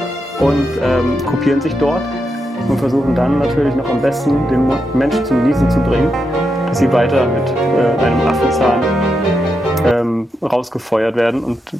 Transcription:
Already playing: violin section F5
0.00 viola section F3 F4, violin section D5 F5
0.34 clarinet A4
0.40 cello section D#2, double bass section D#2, viola section C4 D#4, clarinet G4, violin section C5 D#5 G5
0.83 double bass section F1, cello section F2, viola section F3 D4, clarinet F4, violin section D5 A#5
1.25 double bass section F1, cello section F2, viola section F3 F4, clarinet D4, violin section C5 A5
1.59 clarinet C4
1.69 double bass section A#1, cello section A#2, clarinet A#3, violin section D5
2.13 cello section D3, viola section F3 F4, violin section D5 A#5
2.57 cello section A#2 G3, bassoon F3, viola section F3 F4, violin section D5 A#5
2.79 cello section F3
3.00 double bass section A#1, cello section F3, bassoon C#4, french horn section F4 A#4
3.43 cello section C#3, bassoon A#3, viola section F4, clarinet A#4, violin section A#4 F5, flute section F5
3.64 cello section C3, bassoon G#3
3.85 cello section C#3, bassoon A#3, viola section F4, clarinet A#4, violin section A#4 F5, flute section F5
4.20 bassoon C#4
4.27 double bass section A#1, cello section D#3, bassoon C4, french horn section A4
4.68 viola section F4, clarinet A4, violin section A4 D#5, flute section F5
5.09 cello section A3, bassoon F4, viola section F4, violin section A4 D#5, clarinet A4, flute section F5
5.30 cello section F#3, bassoon D#4
5.51 double bass section A#1, cello section F3, bassoon C#4, french horn section F4 A#4
5.91 cello section C#3, bassoon A#3, viola section F4, violin section A#4 C#5, clarinet A#4, flute section F5
6.13 cello section D#3, bassoon C4
6.33 cello section F3, bassoon C#4, viola section F4, violin section A#4 C#5, clarinet A#4, flute section F5
6.75 double bass section F#2, cello section C#3, bassoon A#3, french horn section F#4 C#5
7.14 cello section C3, bassoon G#3, viola section F#4, violin section A#4 C#5, clarinet A#4, flute section C#5
7.56 cello section C#3, bassoon A#3, viola section F#4, violin section A#4 C#5, clarinet A#4, flute section C#5
7.98 double bass section D#2, cello section A#3, bassoon G4, viola section G4, french horn section A#4 C5, violin section A#4 C5
8.19 viola section G4, violin section A#4 C5
8.40 double bass section D#2, viola section G4, clarinet A#4, violin section A#4 C5, flute section C5
8.61 cello section A3, bassoon F4, viola section G4, violin section A#4 C5
8.81 double bass section D#2, cello section G3, bassoon D#4, viola section G4, clarinet A#4, violin section A#4 C5, flute section C5
9.02 viola section G4, violin section A#4 C5
9.23 double bass section F2, cello section F3, bassoon D4, viola section G4, violin section A4 D#5, french horn section A4 D#5
9.43 viola section G4, violin section A4 D#5
9.64 double bass section F2, cello section D#3, bassoon C4, viola section G4, clarinet A4, violin section A4 D#5, flute section D#5
9.85 viola section G4, violin section A4 D#5

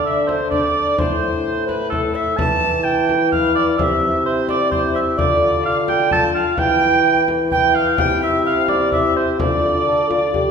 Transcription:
Already playing: bassoon D3, trombone D4
0.05 cor anglais E5, recorder E5
0.27 cor anglais C5, recorder C5, frame drum
0.51 trombone D4, cor anglais D5, recorder D5, frame drum
0.98 bassoon A2, trombone E4, cor anglais C5, recorder C5, frame drum
1.67 recorder B4, cor anglais B4, frame drum
1.90 trombone E4, cor anglais A4, recorder B4, frame drum
1.96 recorder A4
2.14 cor anglais E5, recorder E5
2.37 bassoon E3, trombone E4, cor anglais A5, recorder A5, frame drum
2.84 trombone E4, cor anglais G5, recorder G5
3.09 frame drum
3.31 recorder F5, cor anglais F5, frame drum
3.55 recorder D5, cor anglais D5
3.78 bassoon C3, trombone E4, cor anglais E5, recorder F5, frame drum
3.83 recorder E5
4.25 recorder C5, cor anglais C5
4.48 recorder D5, cor anglais D5, frame drum
4.71 trombone E4, recorder C5, cor anglais C5, frame drum
4.94 recorder E5, cor anglais E5
5.17 bassoon D3, trombone F4, recorder D5, cor anglais D5, frame drum
5.63 trombone F4, recorder F5, cor anglais F5
5.87 recorder G5, cor anglais G5, frame drum
6.11 trombone F4, recorder A5, cor anglais A5, frame drum
6.34 cor anglais F5, recorder F5 G5
6.57 bassoon E3, trombone E4, recorder G5, cor anglais G5, frame drum
7.28 frame drum
7.52 trombone E4, cor anglais G5, recorder G5, frame drum
7.74 recorder F5, cor anglais F5
7.97 bassoon C3, trombone E4, recorder G5, cor anglais G5, frame drum
8.22 recorder E5, cor anglais E5
8.45 recorder F5, cor anglais F5
8.68 recorder D5, cor anglais D5, frame drum
8.92 trombone E4, recorder E5, cor anglais E5, frame drum
9.16 recorder C5, cor anglais C5
9.39 bassoon D3, trombone F4, recorder D5, cor anglais D5, frame drum
9.86 trombone A4
10.09 trombone F4, frame drum
10.33 trombone G4, frame drum

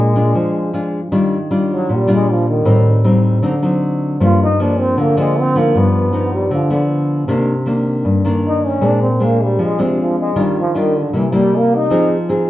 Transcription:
Already playing: nylon-string guitar A#2 G#3 D4 F4, trombone G#3
0.16 nylon-string guitar G#3 D4 F4
0.35 nylon-string guitar F3
0.73 nylon-string guitar G#3 D4 F4
1.12 nylon-string guitar D#3 G3 D4 F4
1.51 nylon-string guitar G3 D4 F4
1.73 trombone F#3
1.89 nylon-string guitar A#2
1.94 trombone G3
2.07 nylon-string guitar G3 D4 F4
2.13 trombone G#3
2.32 trombone F3
2.49 trombone D#3
2.65 nylon-string guitar A2 G3 C4 D#4
3.04 nylon-string guitar G3 C4 D#4
3.42 nylon-string guitar D3 F#3 C4 D#4
3.62 nylon-string guitar F#3 C4 D#4
4.20 nylon-string guitar G2 F3 A#3 D4
4.24 trombone F4
4.43 trombone D#4
4.59 nylon-string guitar F3 A#3 D4, trombone D4
4.80 trombone C4
4.98 nylon-string guitar D3, trombone A#3
5.17 nylon-string guitar F3 A#3 D4, trombone G#3
5.40 trombone C4
5.56 nylon-string guitar F3 B3 D#4, trombone A#3
5.75 nylon-string guitar G2, trombone B3
6.13 nylon-string guitar F3 B3 D#4
6.33 trombone G3
6.51 nylon-string guitar D3, trombone F3
6.70 trombone D3, nylon-string guitar F3 B3
7.28 nylon-string guitar C3 D#3 A#3 D4
7.66 nylon-string guitar D#3 A#3 D4
8.05 nylon-string guitar G2
8.25 nylon-string guitar D#3 A#3 D4
8.47 trombone D#4
8.66 trombone C#4
8.81 nylon-string guitar A#2 G#3 C4 D4
8.86 trombone D4
9.02 trombone C4
9.20 nylon-string guitar G#3 C4 D4, trombone A#3
9.43 trombone G3
9.59 nylon-string guitar F3
9.65 trombone G#3
9.79 trombone C3, nylon-string guitar G#3 C4 D4
10.01 trombone F3
10.19 trombone G#3
10.36 nylon-string guitar D#3 G3 D4 F4
10.41 trombone G3
10.60 trombone F3
10.75 trombone D#3, nylon-string guitar G3 D4 F4
10.98 trombone D3
11.13 nylon-string guitar C3 G3 A#3 E4
11.17 trombone E3
11.32 nylon-string guitar G3 A#3 E4, trombone G3
11.58 trombone A#3
11.75 trombone D#4
11.90 nylon-string guitar F3 C4 D#4 G#4
12.29 nylon-string guitar C4 D#4 G#4

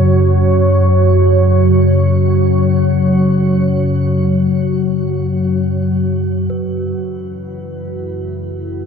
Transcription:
Already playing: synth drone F#2 C#3, ambient pad F#3 F#4 C#5
6.50 synth drone F#2 C#3, ambient pad E4, singing bowl B4
6.94 ambient pad A4

